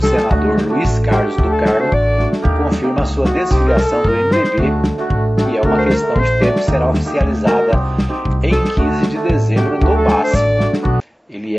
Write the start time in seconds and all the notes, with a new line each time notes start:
0.02 C4 D#4 G4 A4, snare
0.17 snare
0.29 D2 A3 D4 F#4, kick
0.58 snare
0.69 A3 D4 F#4
0.85 A1, kick
1.08 A3 D4 F#4, snare
1.12 G4
1.38 D2 A3 D4 A4, kick
1.51 A4
1.66 snare
1.78 A3 D4 F#4 C5
1.92 A1 D5, kick
2.17 A3 D4 F#4, snare
2.33 snare
2.42 D#2 A#3 D#4 G4, kick
2.72 snare
2.83 A#3 D#4 G4
2.98 C#2, kick
3.12 snare
3.23 A#3 D#4 F#4 G4, snare
3.50 C2 C4 D#4 G4, kick
3.68 A#4
3.77 A4, snare
3.83 A4
3.90 C4 D#4 A#4
4.04 G2 A#4, kick
4.31 C4 D#4 G4 C5, snare
4.44 snare
4.57 D2 A3 D4 F#4, kick
4.84 snare
4.98 A3 D4 F#4, snare
5.10 A1, kick
5.37 A3 D4 F#4 A4, snare
5.44 G4
5.52 A4
5.63 D2 A3 D4 F#4 A#4, kick
5.79 A#4 C5
5.86 A#4 C5, snare
5.93 A#4
6.02 A3 D4 A4
6.14 A#1 C5, kick
6.19 C5
6.40 A3 D4 F#4 D5, snare
6.45 D5
6.56 snare
6.66 D#2 A#3 D#4 G4, kick
6.94 snare
7.05 A#3 D#4 G4
7.21 D2, kick
7.34 snare
7.45 A#3 D#4 F#4 A#4, snare
7.70 C2 C4 D#4 G4, kick
7.98 snare
8.09 C4 D#4 G4
8.13 snare
8.25 C2, kick
8.49 C4 D#4 G4 A4, snare
8.65 snare
8.77 D2 A3 D4 F#4, kick
9.03 snare
9.15 A3 D4 A4, snare
9.29 A1, kick
9.56 A3 D4 F#4 G4, snare
9.81 D2 A3 D4 F#4, kick
9.94 A4
10.08 snare
10.19 A3 D4 A4
10.24 C5
10.31 A1 D5, kick, snare
10.35 D5
10.57 A3 D4 F#4, snare
10.73 snare
10.82 B1 B3 D4 F#4, kick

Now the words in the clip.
senador Luiz Carlos do Carmo confirma sua desfiliação do MDB, que é uma questão de tempo, será oficializada em 15 de dezembro no máximo. Ele